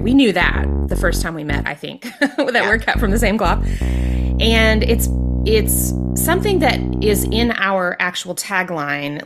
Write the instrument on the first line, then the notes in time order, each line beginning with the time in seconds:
analog synth bass
Already playing: F#1
0.41 E1
0.55 C#2
0.91 F#1
1.50 A1
2.72 G#1
2.95 G#1
3.08 F#1
3.44 F#1
3.81 B1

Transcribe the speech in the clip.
We knew that the first time we met, I think, that yeah. we're cut from the same cloth. And it's it's something that is in our actual tagline.